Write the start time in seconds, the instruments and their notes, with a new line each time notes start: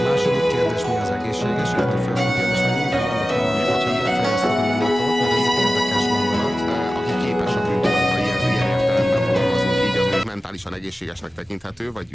Already playing: upright bass D#2, five-string banjo E3 G#3 B3, twelve-string acoustic guitar F#3 F#4 G#4, violin B4
0.06 twelve-string acoustic guitar B3
0.24 upright bass E2, twelve-string acoustic guitar E3 G#4, five-string banjo G#3
0.43 twelve-string acoustic guitar F#4
0.62 twelve-string acoustic guitar B3, five-string banjo E4
0.82 twelve-string acoustic guitar F#4, five-string banjo F#4
1.01 twelve-string acoustic guitar F#3, five-string banjo B3
1.20 twelve-string acoustic guitar G#4
1.39 upright bass A#1, five-string banjo G#3, twelve-string acoustic guitar F#4
1.59 twelve-string acoustic guitar B3
1.77 upright bass B1, twelve-string acoustic guitar B2 B4, five-string banjo D#3, felt piano C#4 F#4 B4 C#5
1.97 twelve-string acoustic guitar D#4
2.16 twelve-string acoustic guitar C#4, five-string banjo C#4, violin F#5
2.35 upright bass B1, twelve-string acoustic guitar D#4
2.54 twelve-string acoustic guitar F#3, five-string banjo B3
2.74 twelve-string acoustic guitar B4
2.92 upright bass D#2, five-string banjo C#4, twelve-string acoustic guitar D#4, violin D#5
3.11 twelve-string acoustic guitar C#4
3.29 twelve-string acoustic guitar B2 B4, five-string banjo B3, violin E5
3.66 twelve-string acoustic guitar C#4, five-string banjo F#4
3.86 twelve-string acoustic guitar D#4
4.05 twelve-string acoustic guitar F#3, five-string banjo B3, violin F#5
4.23 five-string banjo C#4, twelve-string acoustic guitar B4
4.42 upright bass E2, twelve-string acoustic guitar E3, five-string banjo E3, felt piano B3 F#4 G#4 E5
4.61 twelve-string acoustic guitar B3
4.80 five-string banjo E3, twelve-string acoustic guitar G#4, violin B5
4.98 twelve-string acoustic guitar F#4
5.18 twelve-string acoustic guitar B3, five-string banjo B3
5.37 upright bass E2, twelve-string acoustic guitar F#4
5.57 twelve-string acoustic guitar F#3, five-string banjo G#3
5.75 twelve-string acoustic guitar G#4
5.95 upright bass D#2, five-string banjo B3, twelve-string acoustic guitar F#4
6.14 twelve-string acoustic guitar B3
6.33 upright bass E2, twelve-string acoustic guitar E3 G#4, five-string banjo G#3
6.52 twelve-string acoustic guitar F#4
6.71 twelve-string acoustic guitar B3, five-string banjo F#4
6.90 twelve-string acoustic guitar F#4
7.08 twelve-string acoustic guitar F#3, five-string banjo B3
7.27 twelve-string acoustic guitar G#4
7.46 upright bass A#1, five-string banjo G#3, twelve-string acoustic guitar F#4
7.65 twelve-string acoustic guitar B3
7.83 upright bass B1, felt piano C#4 F#4 B4 C#5 F#5, twelve-string acoustic guitar B4, violin D#5
8.02 twelve-string acoustic guitar C#4
8.21 twelve-string acoustic guitar B4, violin D#5
8.40 upright bass B1, twelve-string acoustic guitar D#4
8.59 twelve-string acoustic guitar B4, violin C#5
8.80 twelve-string acoustic guitar D#4
8.97 upright bass A#1, twelve-string acoustic guitar B4
9.17 twelve-string acoustic guitar C#4
9.35 upright bass B1, twelve-string acoustic guitar B2 B4, violin B4
9.55 twelve-string acoustic guitar C#4
9.73 twelve-string acoustic guitar B4
9.94 twelve-string acoustic guitar D#4
10.12 twelve-string acoustic guitar B4, violin E5